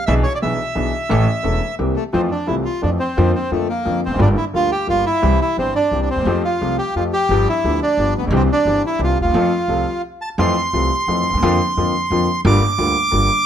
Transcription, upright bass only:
0.08 B1
0.43 B1
0.76 B1
1.11 A1
1.44 E1
1.79 C2
2.14 F2
2.49 C2
2.83 F2
3.18 F2
3.51 F2
3.86 F2
4.07 E1
4.11 F1
4.16 F#1 G1
4.54 D2
4.88 G1
5.23 C2
5.57 G1
5.92 C2
6.13 D2 D#2
6.21 E2
6.25 F2
6.62 C2
6.95 F2
7.29 G1
7.64 D2
7.97 G1
8.18 A1
8.23 A#1
8.27 B1 C2
8.65 G1
8.99 C2
9.20 D2
9.24 D#2
9.29 E2
9.34 F2
9.68 C2
10.38 F2
10.73 C2
11.08 F2
11.30 D2
11.34 D#2 E2
11.43 F2
11.77 F2
12.10 F2
12.45 G1
12.79 D2
13.13 G1

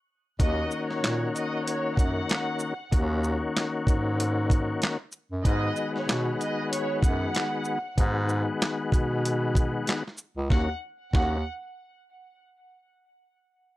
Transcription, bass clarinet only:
0.40 D#2
1.02 A#2
1.97 F#2
2.92 D#2
3.87 G#2
5.31 F#2
5.45 G#2
6.08 B2
7.03 F#2
7.98 G#2
8.92 B2
10.37 C#2
10.50 D#2
11.14 D#2

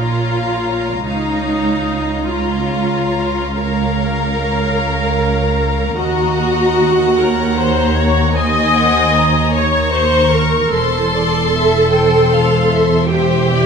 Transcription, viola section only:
Already playing: F4
1.06 D#4
2.27 F4
3.56 A#4
5.98 F#4
7.18 A#4
7.57 C5
7.95 C#5
8.35 D#5
9.55 C#5
9.94 C5
10.33 A#4
10.73 A4
13.09 G4

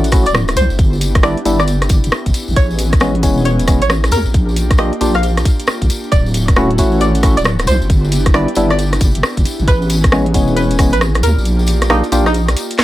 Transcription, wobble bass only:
Already playing: A1
0.26 D1
0.56 C2
0.71 G1
1.45 G1
1.90 G1
2.04 G1
2.26 G1
2.48 A1
2.56 A1
3.23 E1
3.82 A1
4.12 D#2
4.26 A#1
5.01 A#1
5.82 A#1
6.12 D1
6.79 A1
7.37 D1
7.68 C2
7.82 G1
8.57 G1
9.01 G1
9.15 G1
9.37 G1
9.60 A1
9.68 A1
10.34 E1
10.93 A1
11.23 D#2
11.37 A#1
12.12 A#1

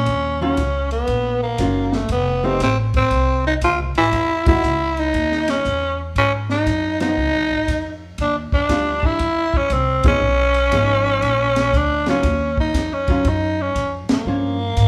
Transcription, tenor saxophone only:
Already playing: C#4
0.42 C#4
0.92 B3
1.43 A#3
1.95 A3
2.12 B3
2.45 C4
2.63 C4
2.97 C4
3.47 D#4
3.64 F4
3.98 E4
4.48 E4
5.00 D#4
5.50 C#4
6.18 C#4
6.51 D#4
7.02 D#4
8.21 D4
8.54 D4
9.05 E4
9.57 C#4
9.73 C4
10.08 C#4
11.77 D4
12.09 C#4
12.60 D#4
12.93 C#4
13.28 D#4
13.61 C#4
14.13 A#3

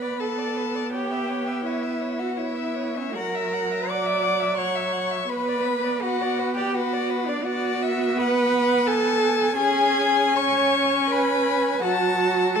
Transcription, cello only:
Already playing: B4
0.20 A4
0.93 G4
1.65 E4
2.19 F#4
2.37 E4
2.96 C#4
3.15 A#4
3.89 D5
4.58 C#5
5.29 B4
6.02 F#4
6.56 G4
6.74 F#4
7.26 D4
7.44 F#4
8.18 B4
8.87 A4
9.57 G#4
10.37 C#5
11.10 B4
11.82 F#4
12.56 A4

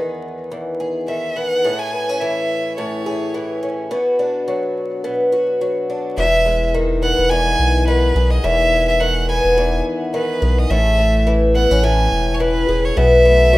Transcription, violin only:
1.08 E5
1.36 F#5
1.79 G#5
2.21 E5
2.77 C#5
6.17 E5
7.02 F#5
7.30 G#5
7.87 B4
8.31 D#5
8.44 E5
8.88 E5
9.00 F#5
9.29 G#5
10.14 B4
10.59 D#5
10.70 E5
11.55 F#5
11.84 G#5
12.34 C#5
12.41 B4
12.85 C#5
12.97 E5

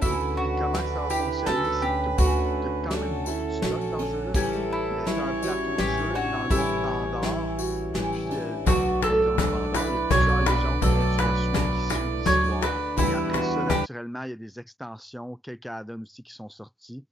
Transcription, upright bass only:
0.03 D2
1.47 D2
2.19 D2
3.63 A#1
4.35 A1
5.79 A1
6.50 A1
7.95 A1
8.67 B1
10.10 B1
10.82 B1
12.27 D2
12.98 E2

